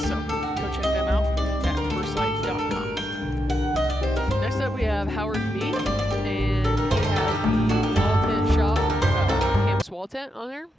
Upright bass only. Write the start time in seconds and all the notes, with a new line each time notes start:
0.03 D2
0.56 C2
1.09 C2
1.63 D2
2.16 G#1
2.69 G1
3.22 B1
3.74 C2
4.28 G2
4.80 D2
5.33 G#1
5.86 G1
6.38 A1
6.91 D2
7.43 A1
7.96 G1
8.48 D2
9.01 C2
9.53 G2